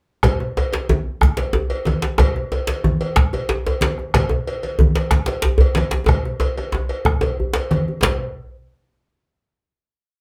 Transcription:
0.23 bombo rim medium
0.23 bombo low medium
0.23 cowbell medium
0.23 djembe tone loud
0.23 low conga medium
0.23 djembe bass medium
0.40 djembe slap medium
0.57 cowbell medium
0.57 djembe tone medium
0.73 cowbell soft
0.73 djembe slap medium
0.73 djembe tone medium
0.73 high conga soft
0.89 djembe slap medium
0.89 djembe tone medium
0.89 high conga medium
0.89 djembe bass medium
1.21 bombo rim medium
1.21 bombo low medium
1.21 djembe tone medium
1.21 low conga medium
1.37 cowbell soft
1.37 djembe slap medium
1.37 djembe tone medium
1.53 djembe tone loud
1.53 djembe bass medium
1.70 cowbell soft
1.85 cowbell soft
1.85 djembe slap medium
1.85 djembe tone medium
1.85 high conga medium
2.02 bombo rim soft
2.02 djembe slap medium
2.02 high conga soft
2.02 djembe tone medium
2.18 bombo rim medium
2.18 bombo low medium
2.18 cowbell medium
2.18 djembe tone loud
2.18 low conga medium
2.18 djembe bass medium
2.36 djembe slap soft
2.52 cowbell soft
2.52 djembe tone medium
2.67 cowbell soft
2.67 djembe slap medium
2.67 high conga soft
2.67 djembe tone soft
2.84 djembe slap medium
2.84 high conga medium
2.84 djembe bass medium
3.01 cowbell soft
3.16 bombo rim medium
3.16 bombo low medium
3.16 djembe slap medium
3.16 low conga medium
3.33 cowbell soft
3.33 djembe slap medium
3.33 djembe tone soft
3.49 djembe slap medium
3.49 djembe bass medium
3.67 cowbell soft
3.67 djembe tone medium
3.81 cowbell soft
3.81 djembe slap medium
3.81 high conga medium
3.98 bombo rim soft
3.98 djembe tone soft
3.98 high conga soft
4.14 bombo rim medium
4.14 bombo low medium
4.14 cowbell medium
4.14 djembe slap medium
4.14 djembe bass medium
4.14 low conga medium
4.29 djembe slap soft
4.29 djembe tone medium
4.47 cowbell soft
4.63 cowbell soft
4.63 djembe tone medium
4.63 high conga soft
4.79 djembe slap medium
4.79 high conga medium
4.79 djembe bass medium
4.95 cowbell soft
4.95 djembe slap medium
5.11 bombo rim medium
5.11 bombo low medium
5.11 djembe slap medium
5.11 low conga medium
5.26 cowbell soft
5.26 djembe slap medium
5.28 djembe slap medium
5.28 djembe tone medium
5.42 djembe slap medium
5.42 djembe bass medium
5.58 cowbell soft
5.58 djembe bass medium
5.75 cowbell soft
5.75 djembe slap medium
5.75 high conga medium
5.77 djembe slap medium
5.91 bombo rim soft
5.91 djembe slap medium
5.91 high conga soft
5.91 djembe tone medium
6.06 bombo rim medium
6.06 bombo low medium
6.06 cowbell medium
6.06 djembe slap soft
6.06 djembe tone loud
6.06 low conga medium
6.06 djembe bass medium
6.25 djembe slap medium
6.40 bombo rim soft
6.40 cowbell medium
6.40 djembe tone medium
6.58 bombo rim soft
6.58 cowbell soft
6.58 djembe slap soft
6.58 djembe tone medium
6.72 djembe slap medium
6.72 djembe tone medium
6.72 djembe bass medium
6.89 bombo rim soft
6.89 cowbell soft
7.05 bombo rim medium
7.05 bombo low medium
7.05 djembe tone medium
7.05 high conga soft
7.05 low conga medium
7.21 cowbell soft
7.21 djembe slap soft
7.21 djembe tone medium
7.23 djembe tone medium
7.40 djembe bass medium
7.54 bombo rim soft
7.54 cowbell soft
7.54 djembe slap medium
7.71 bombo rim soft
7.71 cowbell soft
7.71 djembe slap medium
7.71 high conga medium
7.88 djembe slap soft
7.88 high conga soft
7.88 djembe tone soft
8.03 bombo low medium
8.03 cowbell medium
8.03 djembe slap loud
8.03 low conga medium
8.03 djembe bass medium

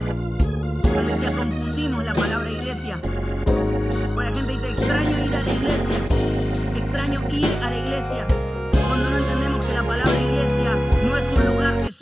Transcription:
0.00 0.36 A#1 loud
0.00 0.81 A#2 medium
0.00 0.11 G#3 medium
0.00 0.38 A#3 medium
0.00 0.12 D4 medium
0.00 0.39 D4 medium
0.00 0.39 F4 medium
0.00 0.43 F4 medium
0.00 0.39 G#4 medium
0.00 0.11 B4 soft
0.00 0.39 B4 medium
0.39 0.80 D2 medium
0.39 0.55 G#4 medium
0.39 kick medium
0.39 closed hi-hat medium
0.56 0.62 G#4 medium
0.63 0.83 F4 medium
0.83 2.99 D#2 loud
0.83 2.12 D#3 medium
0.83 1.43 F#3 medium
0.83 1.69 G#3 medium
0.83 1.43 G#3 soft
0.83 1.43 C#4 soft
0.83 1.70 D#4 medium
0.83 1.70 F4 medium
0.83 1.70 F#4 medium
0.83 1.08 G#4 medium
0.83 1.71 C#5 medium
0.83 1.44 F5 medium
0.83 kick medium
0.83 closed hi-hat medium
0.83 tambourine soft
1.06 1.29 A#4 medium
1.27 1.51 C#5 medium
1.27 closed hi-hat soft
1.27 tambourine medium
1.51 1.71 D#5 medium
1.70 1.93 A#4 medium
1.70 closed hi-hat soft
1.70 tambourine medium
1.92 2.16 C#5 medium
2.14 3.01 G#3 medium
2.14 3.01 D#4 medium
2.14 3.01 F4 medium
2.14 3.02 F#4 medium
2.14 3.02 C5 medium
2.14 2.60 D#5 medium
2.14 snare loud
2.14 closed hi-hat medium
2.14 tambourine medium
2.58 3.00 F#5 medium
2.58 closed hi-hat soft
3.03 3.44 F#1 medium
3.03 3.43 F#3 soft
3.03 3.43 G#3 soft
3.03 3.43 C#4 soft
3.03 3.43 F4 soft
3.03 closed hi-hat soft
3.46 4.75 G#1 loud
3.46 4.75 G#2 medium
3.46 4.05 F#3 medium
3.46 4.32 G#3 medium
3.46 4.06 A#3 soft
3.46 4.33 C#4 medium
3.46 4.06 C#4 medium
3.46 4.33 D#4 medium
3.46 4.34 F#4 medium
3.46 3.55 C5 medium
3.46 kick medium
3.46 closed hi-hat medium
3.46 tambourine medium
3.56 4.37 C#5 loud
3.91 4.15 F#4 medium
3.91 closed hi-hat soft
3.91 tambourine medium
4.17 4.37 G#4 medium
4.35 4.82 A#4 medium
4.35 closed hi-hat soft
4.35 tambourine medium
4.77 5.62 G#1 loud
4.77 6.06 G#2 medium
4.77 6.07 F#3 medium
4.77 5.64 G#3 medium
4.77 5.65 C4 medium
4.77 5.65 D#4 medium
4.77 5.65 F#4 medium
4.77 snare medium
4.77 tambourine medium
4.81 6.08 A#3 medium
4.81 6.07 C4 medium
4.81 5.66 A#4 medium
4.81 5.01 C5 loud
5.03 snare medium
5.24 5.46 A#4 medium
5.46 6.07 G#4 medium
5.46 snare medium
5.67 6.07 F#1 medium
5.67 snare medium
5.90 snare medium
6.09 8.29 G#1 loud
6.09 7.38 G#2 medium
6.09 7.39 F#3 medium
6.09 6.95 G#3 medium
6.09 7.38 A#3 soft
6.09 6.96 C4 medium
6.09 7.39 C4 medium
6.09 6.96 D#4 medium
6.09 6.97 F#4 medium
6.09 6.97 A#4 medium
6.09 kick medium
6.09 crash medium
6.09 tambourine soft
6.54 ride soft
6.54 tambourine medium
6.97 ride soft
6.97 tambourine medium
7.42 8.70 A#3 medium
7.42 8.70 C4 medium
7.42 8.26 F#4 loud
7.42 snare loud
7.42 ride medium
7.42 tambourine medium
7.64 7.85 F5 medium
7.64 7.85 G#5 medium
7.86 8.07 F5 medium
7.86 ride soft
8.10 8.29 C5 medium
8.10 8.29 D#5 medium
8.29 8.70 C2 medium
8.29 8.51 G#4 medium
8.29 8.74 A#4 loud
8.29 8.51 C5 medium
8.29 kick medium
8.29 ride medium
8.54 8.94 F#4 soft
8.54 8.94 A#4 medium
8.72 10.01 C#2 loud
8.72 10.02 C#3 medium
8.72 11.32 F3 medium
8.72 10.03 G#3 medium
8.72 9.59 G#3 medium
8.72 11.88 C#4 medium
8.72 9.60 C#4 medium
8.72 10.01 F4 medium
8.72 9.60 F4 medium
8.72 11.33 G#4 medium
8.72 9.18 G#4 loud
8.72 10.01 C5 medium
8.72 kick loud
8.72 crash medium
8.72 tambourine medium
8.77 8.81 B4 medium
8.83 9.63 C6 medium
9.17 9.58 C#5 loud
9.17 ride soft
9.17 tambourine medium
9.62 10.06 A#4 loud
9.62 ride soft
9.62 tambourine medium
10.04 10.88 C#2 loud
10.04 11.32 C#3 medium
10.04 10.90 G#3 medium
10.04 11.34 B3 medium
10.04 10.90 B3 medium
10.04 10.91 C#4 medium
10.04 11.32 F4 medium
10.04 10.91 F4 medium
10.04 11.32 G#4 medium
10.04 10.92 B4 loud
10.04 10.91 B4 medium
10.04 snare loud
10.04 ride medium
10.04 tambourine medium
10.49 ride soft
10.92 11.32 F1 medium
10.92 11.33 B4 loud
10.92 kick medium
10.92 ride soft
11.35 11.88 F#1 medium
11.35 11.88 F#3 medium
11.35 11.88 A#3 medium
11.35 11.88 C#4 medium
11.35 11.88 F4 medium
11.35 11.88 A#4 medium
11.35 11.79 A#4 loud
11.35 11.88 C#5 medium
11.35 kick medium
11.35 ride medium
11.35 tambourine soft
11.79 11.88 G#4 loud
11.79 ride soft
11.79 tambourine medium

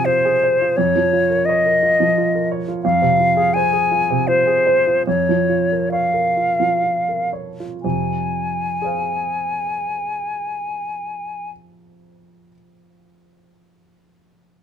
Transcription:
0.00 0.73 F2 soft
0.00 0.78 C3 soft
0.00 0.07 F4 soft
0.00 0.25 G#4 soft
0.00 0.43 C5 soft
0.05 0.35 F4 soft
0.05 0.78 C5 medium
0.25 0.52 G#4 soft
0.43 0.70 C5 soft
0.61 0.78 F4 soft
0.77 2.81 F2 soft
0.77 1.47 C#5 medium
0.96 1.23 F3 soft
1.13 1.40 F4 soft
1.30 1.57 A#4 soft
1.45 1.76 C#5 soft
1.45 2.49 D#5 medium
1.66 1.93 A#4 soft
1.83 2.09 F4 soft
2.00 2.26 F3 soft
2.18 2.44 F4 soft
2.35 2.61 A#4 soft
2.51 2.78 C#5 soft
2.68 2.84 F4 soft
2.83 5.02 F2 soft
2.83 3.55 F5 medium
3.02 3.29 C3 soft
3.19 3.47 F4 soft
3.37 3.64 G#4 soft
3.54 3.83 C5 soft
3.54 4.29 G#5 medium
3.73 4.01 G#4 soft
3.91 4.20 F4 soft
4.10 4.39 C3 soft
4.28 4.58 F4 soft
4.28 5.06 C5 medium
4.47 4.78 G#4 soft
4.66 4.98 C5 soft
4.87 5.07 F4 soft
5.07 7.80 F2 soft
5.07 5.90 C#5 soft
5.29 5.62 F3 soft
5.49 5.83 F4 soft
5.72 6.05 A#4 soft
5.92 6.27 C#5 soft
5.92 7.30 F5 soft
6.13 6.50 A#4 soft
6.37 6.74 F4 soft
6.60 6.98 F3 soft
6.84 7.23 F4 soft
7.08 7.49 A#4 soft
7.33 7.74 C#5 soft
7.60 7.84 F4 soft
7.83 11.52 F2 soft
7.83 11.51 C3 soft
7.83 11.50 G#5 soft
8.82 12.49 G#4 soft
8.82 12.51 C5 soft
8.82 12.53 F5 soft

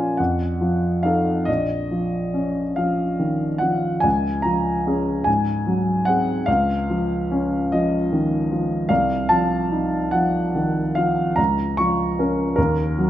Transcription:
0.00 0.13 A#2 soft
0.00 0.21 F3 soft
0.00 0.15 C#4 soft
0.00 0.15 F4 soft
0.00 0.21 F5 soft
0.00 0.19 G#5 medium
0.17 1.44 F2 soft
0.17 1.04 F#5 soft
0.61 1.30 F3 soft
1.03 1.44 D#4 soft
1.03 1.44 A4 soft
1.03 1.47 F5 soft
1.45 4.01 A#1 soft
1.45 2.78 D#5 medium
1.91 2.62 F3 soft
2.34 3.03 C#4 soft
2.76 3.45 F3 soft
2.76 3.61 F5 soft
3.19 3.62 D#3 soft
3.58 4.04 F3 soft
3.58 4.03 F#5 medium
4.00 5.23 C#2 soft
4.00 4.44 G#5 medium
4.42 5.10 F3 soft
4.42 5.25 A#5 medium
4.87 5.23 C#4 soft
4.87 5.23 G#4 soft
5.24 6.43 G#2 soft
5.24 6.06 G#5 medium
5.67 6.31 F#3 soft
6.05 6.44 C4 soft
6.05 6.44 G#4 soft
6.05 6.46 F#5 medium
6.46 8.86 C#2 soft
6.46 7.70 F5 medium
6.90 7.55 F3 soft
7.31 7.96 C#4 soft
7.72 8.36 F3 soft
7.72 8.12 D#5 medium
8.13 8.51 D#3 soft
8.52 8.90 F3 soft
8.89 11.34 C2 soft
8.89 9.30 F5 medium
9.29 9.97 F3 soft
9.29 10.13 A5 medium
9.72 10.39 D#4 soft
10.11 10.80 F3 soft
10.11 10.96 F#5 medium
10.55 10.97 D#3 soft
10.95 11.38 F3 soft
10.95 11.37 F5 medium
11.36 12.54 C#2 soft
11.36 11.77 A#5 medium
11.77 12.42 F3 soft
11.77 12.57 C#6 medium
12.19 12.54 C#4 soft
12.19 12.54 A#4 soft
12.56 13.10 D#2 soft
12.56 13.10 A#4 medium
12.98 13.10 F#3 soft

